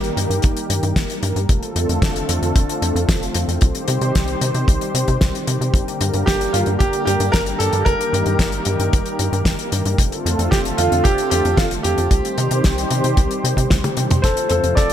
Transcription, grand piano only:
6.26 G4
6.53 F4
6.79 G4
7.05 G4
7.32 A#4
7.59 A4
7.85 A#4
10.51 G4
10.77 F4
11.04 G4
11.30 G4
11.57 F4
11.83 G4
14.22 A4 C5
14.49 A4 C5
14.75 A4 D5

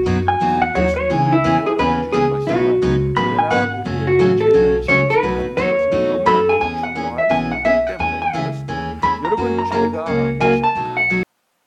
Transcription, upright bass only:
0.06 F#2
0.41 E2
0.75 D#2
1.10 C#2
1.44 E2
1.66 muted upright bass stroke
1.78 D#2
2.13 C#2
2.47 B1
2.82 C#2
3.16 A1
3.51 G#1
3.85 F#1
4.20 A1
4.54 B1
4.88 C#2
5.10 muted upright bass stroke
5.23 B1
5.45 muted upright bass stroke
5.57 D#2
5.91 E2
6.26 F#2
6.61 E2
7.30 B1
7.99 E2
8.33 C#2
8.68 D#2
9.02 E2
9.37 F#2
10.06 C#2
10.75 B1

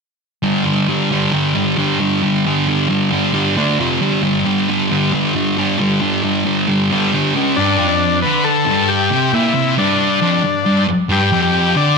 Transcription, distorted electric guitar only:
0.43 G2 D3 G3
0.64 G2 D3 G3
0.88 G2 D3 G3
1.11 G2 D3 G3
1.33 G2 D3 G3
1.55 G2 D3 G3
1.77 G2 D3 G3
2.00 G2 D3 G3
2.23 G2 D3 G3
2.45 G2 D3 G3
2.68 G2 D3 G3
2.88 G2 D3 G3
3.11 G2 D3 G3
3.32 G2 D3 G3
3.57 D3 A3 D4
3.79 F2 C3 F3
4.01 G2 D3 G3
4.22 G2 D3 G3
4.45 G2 D3 G3
4.69 G2 D3 G3
4.90 G2 D3 G3
5.12 G2 D3 G3
5.34 G2 D3 G3
5.57 G2 D3 G3
5.78 G2 D3 G3
6.01 G2 D3 G3
6.23 G2 D3 G3
6.45 G2 D3 G3
6.68 G2 D3 G3
6.91 G2 D3 G3
7.13 G2 D3 G3
7.34 C#3 G#3 C#4
7.56 G2
7.79 F2
8.23 D3
8.66 G2
9.10 C3
9.33 A#2
9.54 C3
9.77 G2
10.21 F2
10.44 G2
10.66 G2
10.88 muted distorted electric guitar stroke
11.09 G2
11.32 F2
11.75 D3

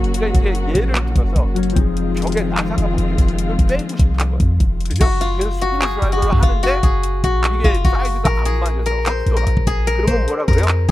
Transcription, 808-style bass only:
Already playing: F#1
0.35 F#1
0.75 A#1
1.16 F#1
1.36 F#1
1.76 F1
2.78 F1
2.98 F1
3.18 F1
3.59 F1
3.99 C2
4.40 F2
4.60 F1
4.91 G#2
5.01 F#1
6.02 F#1
6.22 F#1
6.33 F#2
6.43 F#1
6.83 F#1
7.24 A#1
7.64 F#1
7.85 F#1
8.25 A#1
9.26 A#1
9.47 A#1
9.57 A#1
9.67 A#1
10.08 A#1
10.48 F2

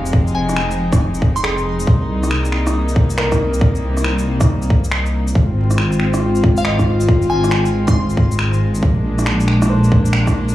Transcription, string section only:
Already playing: F3 G#3 C4 D#4
1.87 C3 G3 A#3
5.34 G#3 C4 F4
8.82 A#3 D4

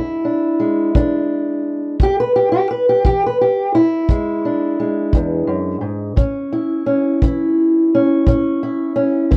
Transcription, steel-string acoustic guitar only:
Already playing: E2 G#3 D4 E4
0.25 D4
0.60 G#3
0.96 E3 D4
2.00 E2 G4
2.20 B4
2.36 G4
2.52 G4
2.71 B4
2.89 G4
3.05 E3 G4
3.26 B4
3.41 G4
3.75 E4
4.09 E2 G#3
4.45 D4
4.80 G#3
5.15 E2
5.47 F#2
5.81 G#2
6.16 A2 C#4
6.52 E4
6.86 C#4
7.22 E3 E4
7.95 C#4
8.26 A2 C#4
8.63 E4
8.96 C#4
9.31 E3 E4

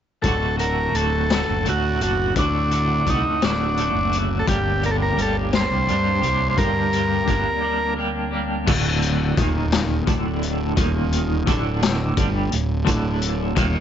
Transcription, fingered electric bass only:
0.24 D1
0.94 D1
1.48 F#1
1.66 D2
2.00 F#1
2.36 D2
3.07 C2
3.42 D1
3.95 F#1
4.47 G1
5.17 G1
5.71 C2
5.87 G2
6.22 C2
6.57 G2
7.28 G1
8.67 D1
9.38 D#1
10.07 D1
10.77 D#1
11.47 D1
12.17 G1
12.53 D1
12.87 D1
13.57 D#1

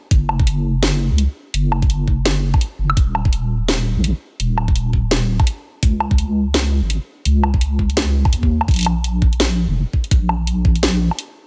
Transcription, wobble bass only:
0.11 F#1
1.11 C#2
1.54 F#1
2.79 F#1
2.97 D#1
3.97 A#1
4.40 D#1
5.83 C#2
6.83 G#1
7.26 C#2
8.32 D#2
8.68 A#1
9.68 F1
10.11 A#1

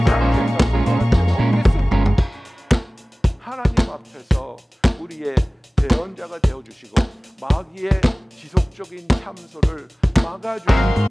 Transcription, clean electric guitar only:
0.07 muted clean electric guitar stroke
0.21 G#3 C#4 F4 C5
0.33 G#3 C#4 F4 A#4
0.48 muted clean electric guitar stroke
0.60 muted clean electric guitar stroke
0.73 G#3 C#4 F4 A#4
0.85 G#3 C#4 F4 C5
0.99 muted clean electric guitar stroke
1.26 muted clean electric guitar stroke
1.38 G#3 C#4 F4 A#4
1.52 muted clean electric guitar stroke
1.78 muted clean electric guitar stroke
1.91 G#3 C#4 F4 A#4
2.05 muted clean electric guitar stroke
10.69 F#3 C4 F4 A#4
10.83 muted clean electric guitar stroke
10.96 muted clean electric guitar stroke

